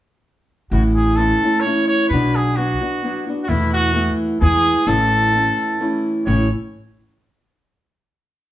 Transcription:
0.71 upright bass A1, nylon-string guitar A2 E3 A3 C#4 E4, trumpet F#4
0.96 trumpet G#4
1.16 nylon-string guitar E3 A3 C#4 E4, trumpet A4
1.43 nylon-string guitar A3 C#4 E4
1.60 trumpet C#5
1.65 nylon-string guitar E3 A3 C#4 E4
1.88 trumpet C#5
2.09 upright bass B1, nylon-string guitar B2, trumpet B4
2.13 nylon-string guitar F#3 B3 D4 F#4
2.36 trumpet G#4
2.56 nylon-string guitar F#3 B3 D4 F#4, trumpet F#4
2.81 nylon-string guitar B3 D4 F#4
3.03 nylon-string guitar F#3 B3 D4 F#4
3.27 nylon-string guitar B3 D4 F#4
3.44 trumpet F#4
3.48 upright bass E2, nylon-string guitar E2 B2 E3 A3 B3 E4, trumpet E4
3.74 trumpet F#4
3.93 nylon-string guitar E3 A3 B3 E4
4.40 upright bass E2, nylon-string guitar E3 G#3 B3 E4, trumpet G#4
4.86 upright bass A1, nylon-string guitar A2 E3 A3 C#4 E4, trumpet A4
5.34 nylon-string guitar E3 A3 C#4 E4
5.80 nylon-string guitar E3 A3 C#4 E4
6.26 upright bass A1, nylon-string guitar A2 E3 A3 C#4 E4, trumpet C#5

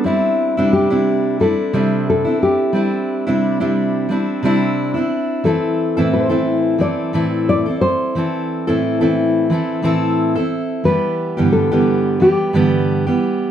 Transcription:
0.04 steel-string acoustic guitar G3 C4 D4 E4, nylon-string guitar E4
0.57 steel-string acoustic guitar C3 G3 C4 D4 E4
0.73 nylon-string guitar G4
0.90 steel-string acoustic guitar C3 G3 C4 D4 E4
1.40 steel-string acoustic guitar G3 C4 D4 E4, nylon-string guitar A4
1.73 steel-string acoustic guitar C3 G3 C4 D4 E4
2.10 nylon-string guitar A4
2.25 steel-string acoustic guitar C4 D4 E4
2.43 nylon-string guitar G4
2.73 steel-string acoustic guitar G3 C4 D4 E4
3.27 steel-string acoustic guitar C3 G3 C4 D4 E4
3.60 steel-string acoustic guitar C3 G3 C4 D4 E4
4.09 steel-string acoustic guitar G3 C4 D4 E4
4.43 steel-string acoustic guitar C3 G3 C4 D4 E4
4.94 steel-string acoustic guitar C4 D4 E4
5.44 steel-string acoustic guitar E3 C4 E4 A4, nylon-string guitar A4
5.97 steel-string acoustic guitar A2 E3 C4 E4 A4
6.13 nylon-string guitar C5
6.30 steel-string acoustic guitar A2 E3 C4 E4 A4
6.62 nylon-string guitar B4
6.78 steel-string acoustic guitar E3 C4 E4 A4, nylon-string guitar D5
7.13 steel-string acoustic guitar A2 E3 C4 E4 A4
7.49 nylon-string guitar D5
7.66 steel-string acoustic guitar C4 E4 A4
7.81 nylon-string guitar C5
8.15 steel-string acoustic guitar E3 C4 E4 A4
8.67 steel-string acoustic guitar A2 E3 C4 E4 A4
9.01 steel-string acoustic guitar A2 E3 C4 E4 A4
9.50 steel-string acoustic guitar E3 C4 E4 A4
9.82 steel-string acoustic guitar A2 E3 C4 E4 A4
10.35 steel-string acoustic guitar C4 E4 A4
10.84 steel-string acoustic guitar E3 G3 B3 G4, nylon-string guitar B4
11.37 steel-string acoustic guitar G2 D3 E3 G3 B3 G4
11.53 nylon-string guitar A4
11.71 steel-string acoustic guitar G2 D3 E3 G3 B3 G4
12.20 steel-string acoustic guitar E3 G3 B3 G4, nylon-string guitar G4
12.53 steel-string acoustic guitar G2 D3 E3 G3 B3 G4
13.07 steel-string acoustic guitar E3 G3 B3 G4

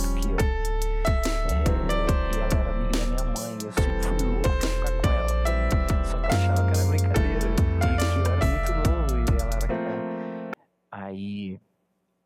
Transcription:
Already playing: 808-style bass D#1, grand piano F3 G3 C#4
0.22 closed hi-hat
0.38 808-style bass D1, grand piano A4, kick, closed hi-hat
0.65 closed hi-hat
0.82 closed hi-hat
1.05 808-style bass D1, grand piano E5, kick, closed hi-hat
1.24 snare, closed hi-hat
1.49 808-style bass D2, closed hi-hat
1.66 808-style bass D1, grand piano E3 F#3 C4, kick, closed hi-hat
1.89 grand piano D5, closed hi-hat
2.07 808-style bass D1, grand piano C5, kick, closed hi-hat
2.33 closed hi-hat
2.51 808-style bass D1, kick, closed hi-hat
2.93 snare, closed hi-hat
3.18 closed hi-hat
3.36 open hi-hat
3.60 closed hi-hat
3.77 808-style bass E1, grand piano E3 G3 C4 A4, kick, closed hi-hat
4.03 closed hi-hat
4.19 closed hi-hat
4.44 808-style bass E1, grand piano C5, kick, closed hi-hat
4.61 snare, closed hi-hat
4.87 closed hi-hat
5.04 808-style bass A#1, grand piano D5, kick, closed hi-hat
5.28 closed hi-hat
5.45 grand piano E3 G3 C4 E5, closed hi-hat
5.71 808-style bass E1, kick, closed hi-hat
5.89 kick, closed hi-hat
6.24 grand piano E5
6.30 808-style bass F#2, grand piano F3 G#3 A#3 F5, snare, closed hi-hat
6.56 closed hi-hat
6.74 open hi-hat
6.98 closed hi-hat
7.14 808-style bass F1, grand piano E3 G3 A3 A4, kick, closed hi-hat
7.41 closed hi-hat
7.58 808-style bass F2, kick, closed hi-hat
7.81 grand piano F5, kick, closed hi-hat
7.98 grand piano D5, snare, closed hi-hat
8.25 cross-stick, closed hi-hat
8.41 808-style bass F1, grand piano E5, kick, open hi-hat
8.67 closed hi-hat
8.85 808-style bass A1, kick, closed hi-hat
9.09 closed hi-hat
9.27 808-style bass F1, kick, closed hi-hat
9.39 closed hi-hat
9.52 closed hi-hat
9.61 closed hi-hat
9.69 grand piano F3 A3 A#3 C4

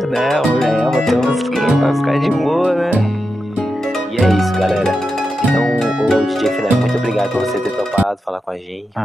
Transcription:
Already playing: nylon-string guitar G#4 A#4 B4
0.15 mandolin G#4 B4, riq
0.30 mandolin A#4 C#5
0.44 nylon-string guitar D#3, cello D#3, mandolin B4 D#5, riq
0.61 mandolin D#5 F#5
0.78 riq
0.93 mandolin C#5 E5
1.06 nylon-string guitar B3 G#4 A#4, mandolin B4 D#5, riq
1.23 mandolin A#4 C#5
1.56 mandolin G#4 B4
1.68 nylon-string guitar C#3, cello C#3, mandolin G#4 C#5, riq
2.31 nylon-string guitar C#4 D#4 G#4, riq
2.64 riq
2.93 cello G#2, nylon-string guitar G#3, riq
3.56 nylon-string guitar C#4 D#4 G#4, riq
3.83 mandolin C#5 E5
3.95 mandolin B4 D#5
4.18 cello F#2, nylon-string guitar F#3, mandolin F#5, riq
4.23 mandolin C#5
4.30 mandolin D#5 F#5
4.38 mandolin D#5 F#5
4.46 mandolin D#5 F#5
4.54 mandolin D#5 F#5
4.61 mandolin D#5 F#5
4.69 mandolin D#5 F#5
4.76 mandolin D#5 F#5
4.81 nylon-string guitar C#4 F#4 G#4, riq
4.86 mandolin C#5 G#5
4.93 mandolin E5 G#5
5.02 mandolin E5 G#5
5.09 mandolin E5 G#5
5.18 mandolin E5 G#5
5.24 mandolin E5 G#5
5.30 mandolin E5 G#5
5.38 mandolin E5 G#5
5.44 nylon-string guitar C#3, cello C#3, mandolin F#5 A#5, riq
5.78 mandolin E5 G#5, riq
6.08 nylon-string guitar C#4 F#4 G#4, mandolin C#5 F#5, riq
6.35 mandolin D#5 F#5
6.44 mandolin C#5 E5
6.70 cello B2, nylon-string guitar B3, mandolin B4 D#5, riq
6.81 mandolin B4 D#5
6.89 mandolin B4 D#5
6.97 mandolin B4 D#5
7.04 mandolin B4 D#5, riq
7.11 mandolin B4 D#5
7.18 mandolin B4 D#5
7.25 mandolin B4 D#5
7.31 nylon-string guitar F#4 B4 D#5, mandolin B4 D#5, riq
7.38 mandolin B4 D#5
7.47 mandolin B4 D#5
7.55 mandolin B4 D#5
7.63 mandolin B4 D#5
7.69 mandolin B4, riq
7.73 mandolin D#5
7.78 mandolin B4 D#5
7.86 mandolin B4 D#5
7.92 mandolin B4 D#5
7.98 cello F#2, nylon-string guitar F#3, mandolin B4 D#5, riq

